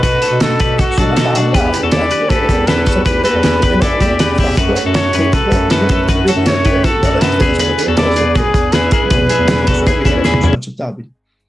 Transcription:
<<
  \new Staff \with { instrumentName = "Trumpet" } { \time 4/4 \key e \dorian \tempo 4 = 159 b'4 a'4 fis'8 a'4 r8 | r4 d''4 a'4 b'4 | b'8 b'4. d''4. r8 | r4 cis''4 a'4 b'4 |
r4 cis''4 a'4 b'4 | r4 d''4 gis'4 b'8 b'8~ | b'2. r4 | }
  \new Staff \with { instrumentName = "Clean electric guitar" } { \time 4/4 \key e \dorian <fis' b'>8 <fis' a'>4 <g' b'>8 <fis' a'>8 <d' fis'>8 <fis' a'>8 <d' fis'>8 | <g' b'>8. <fis' a'>16 <e' a'>8 <g' b'>8 <g' b'>4 <e' a'>8 <fis' a'>8 | <g' b'>8 <fis' a'>4 <g' b'>8 <e' a'>8 <e' g'>8 <g' b'>8 <e' g'>8 | <fis' b'>8. <fis' a'>16 <fis' a'>8 <g' b'>8 <fis' b'>4 <fis' a'>8 <fis' a'>8 |
<fis' b'>8 <fis' a'>4 <g' b'>8 <fis' a'>8 <d' fis'>8 <fis' a'>8 <e' gis'>8 | <gis' b'>8. <fis' a'>16 <e' a'>8 <gis' b'>8 <gis' b'>4 <e' gis'>8 <e' gis'>8 | <gis' b'>8 <e' gis'>4 <fis' a'>8 <e' gis'>8 <cis' e'>8 <e' gis'>8 <cis' e'>8 | }
  \new Staff \with { instrumentName = "Twelve-string acoustic guitar" } { \time 4/4 \key e \dorian <b, fis a d' fis'>8 <a d' fis'>8 <b, fis a d' fis'>8 <a d' fis'>8 <fis a d' fis'>8 <a d' fis'>8 <b, fis a d' fis'>8 <a d' fis'>8 | <e b d' g'>8 <b d' g'>8 <e b d' g'>8 <b d' g'>8 <e b d' g'>8 <b d' g'>8 <e b d' g'>8 <b d' g'>8 | <e b d' g'>8 <b d' g'>8 <e b d' g'>8 <b d' g'>8 <e b d' g'>8 <b d' g'>8 <e b d' g'>8 <b d' g'>8 | <fis a cis' fis'>8 <a cis' fis'>8 <fis a cis' fis'>8 <a cis' fis'>8 <fis a cis' fis'>8 <a cis' fis'>8 <fis a cis' fis'>8 <a cis' fis'>8 |
<fis a cis' fis'>8 <a cis' fis'>8 <fis a cis' fis'>8 <a cis' fis'>8 <fis a cis' fis'>8 <a cis' fis'>8 <fis a cis' fis'>8 <b d' gis'>8 | <e b d' gis'>8 <b d' gis'>8 <e b d' gis'>8 <b d' gis'>8 <e b d' gis'>8 <b d' gis'>8 <e b d' gis'>8 <b d' gis'>8 | <e b d' gis'>8 <b d' gis'>8 <e b d' gis'>8 <b d' gis'>8 <e b d' gis'>8 <b d' gis'>8 <e b d' gis'>8 <b d' gis'>8 | }
  \new Staff \with { instrumentName = "Bass clarinet" } { \clef bass \time 4/4 \key e \dorian b,8 r16 b,16 b,8 b,8. r16 b,8 b,8 b,8 | e,8 r16 e,16 e,8 r4 e,8 e,8 e,8 | e,8 r16 e,16 e,8 e,8. r16 e,8 e,8 e,8 | fis,8 r16 fis,16 fis,8 fis,8. r16 fis,8 fis,8 fis,8 |
fis,8 r16 fis,16 fis,8 fis,8. r16 fis,8 fis,8 e,8~ | e,8 r16 e,16 e,8 e,8. r16 e,8 e,8 r8 | e,8 r16 e,16 e,8 e,8. r16 e,8 e,8 e,8 | }
  \new DrumStaff \with { instrumentName = "Drums" } \drummode { \time 4/4 <hh bd>8 hh8 <hh sn>8 <hh bd>8 <hh bd>8 <hh bd>8 <hh sn>8 hh8 | <hh bd>8 hh8 <hh sn>8 hh8 <hh bd>8 <hh bd>8 <hh sn>8 <hh bd>8 | <hh bd>8 hh8 <hh sn>8 <hh bd>8 <hh bd>8 <hh bd>8 <hh sn>8 <hho bd>8 | <hh bd>8 hh8 <hh sn>8 hh8 <hh bd>8 <hh bd>8 <hh sn>8 <hh bd>8 |
<hh bd>8 hh8 <hh sn>8 <hh bd>8 <hh bd>8 <hh bd>8 <hh sn>8 <hh bd>8 | hh8 hh8 <hh sn>8 hh8 <hh bd>8 <hh bd>8 <hh sn>8 <hh bd>8 | <hh bd>8 hh8 <hh sn>8 <hh bd>8 <hh bd>8 <hh bd>8 sn16 tommh16 toml8 | }
>>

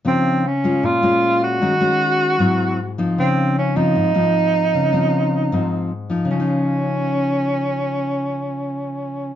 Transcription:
<<
  \new Staff \with { instrumentName = "Tenor saxophone" } { \time 4/4 \key des \major \tempo 4 = 154 c'4 des'4 f'4. ges'8~ | ges'2.~ ges'8 r8 | c'4 des'8 ees'2~ ees'8~ | ees'2. r4 |
des'1~ | des'1 | }
  \new Staff \with { instrumentName = "Nylon-string guitar" } { \time 4/4 \key des \major << { <f c' ees'>4 r8 <aes des' f'>4 <aes des' f'>4. | <aes des' ges'>8 <aes des' ges'>4. <ges c' fes'>4 r8 <f c' ees'>8~ | <f c' ees'>4. <f c' ees'>4 <f c' ees'>4.~ | <f c' ees'>8 <f c' ees'>4. <f c' ees'>4 r8 <f ees'>8~ |
<f ees'>4 r2. | r1 | } \\ { des2 bes,2 | ees2 aes,2 | des2 aes,2 | des2 aes,2 |
<des f ees'>1~ | <des f ees'>1 | } >> }
>>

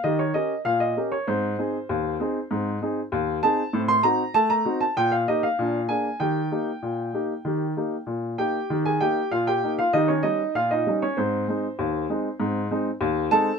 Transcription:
\new Staff \with { instrumentName = "Upright piano" } { \time 2/4 \key ees \major \tempo 4 = 97 << { ees''16 des''16 ees''8 f''16 ees''8 des''16 | c''2~ | c''4 r8 a''8~ | a''16 c'''16 bes''8 a''16 bes''8 a''16 |
g''16 f''16 ees''16 f''8. aes''8 | g''2~ | g''4 r8 g''8~ | g''16 <aes' aes''>16 <g' g''>8 <f' f''>16 <g' g''>8 <f' f''>16 |
<ees' ees''>16 <des' des''>16 <ees' ees''>8 <f' f''>16 <ees' ees''>8 <des' des''>16 | <c' c''>2~ | <c' c''>4 r8 <a' a''>8 | } \\ { <ees g'>8 <des' g' bes'>8 bes,8 <des' g' bes'>8 | <aes, c'>8 <c' ees' aes'>8 ees,8 <c' ees' aes'>8 | <aes, c'>8 <c' ees' aes'>8 ees,8 <c' ees' aes'>8 | <a, c'>8 <c' ees' fis'>8 a8 <c' ees' fis'>8 |
bes,8 <bes ees' g'>8 <bes, d'>8 <bes d' aes'>8 | <ees g'>8 <bes ees' g'>8 bes,8 <bes ees' g'>8 | <ees g'>8 <bes ees' g'>8 bes,8 <bes ees' g'>8 | <ees g'>8 <bes ees'>8 bes,8 <bes ees'>8 |
<ees g'>8 <g des'>8 bes,8 <g des' ees'>8 | aes,8 <aes c' ees'>8 ees,8 <aes c' ees'>8 | <aes, c'>8 <aes c' ees'>8 ees,8 <aes c' ees'>8 | } >> }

